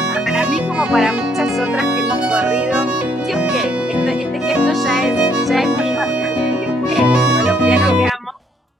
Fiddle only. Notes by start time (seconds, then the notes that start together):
Already playing: C#5
0.14 D#5
0.28 D#5
0.43 C#5
0.58 B4
0.73 G#4
0.86 F#4
1.04 G#4
1.18 F#4
1.34 F#4
1.48 G#4
1.66 A#4
1.79 C#5
2.09 F#5
2.20 F#5
2.30 C#5 F#5
2.41 D#5
2.72 C#5
2.87 C#5
3.01 B4
3.17 B4
3.33 D#5
3.49 C#5
3.63 B4
4.41 D#5
4.55 C#5
4.71 C#5
5.02 D#5
5.16 D#5
5.32 C#5
5.48 B4
5.64 C#5
5.78 D#5
6.86 C#5
6.99 B4
7.15 C#5
7.45 D#5
7.60 D#5
7.76 C#5
7.89 B4